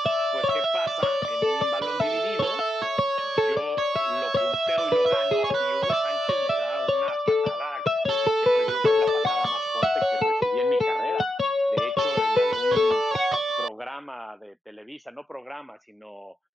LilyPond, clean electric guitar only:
\new Staff \with { instrumentName = "Clean electric guitar" } { \time 5/4 \key d \major \tempo 4 = 154 e''4 cis''8 e''4 cis''8 d''8 a'8 d''4 | e''4 cis''8 e''4 cis''8 d''8 a'8 d''4 | e''4 cis''8 e''4 b'8 cis''8 gis'8 cis''4 | e''4 cis''8 e''4 cis''8 d''8 a'8 d''4 |
e''8 cis''8 a'8 b'4 a'4 fis''8 cis'''4 | e''8 cis''8 a'8 b'4 a'4 fis''8 cis''4 | d''8 cis''8 a'8 b'4 a'4 fis''8 cis'''4 | }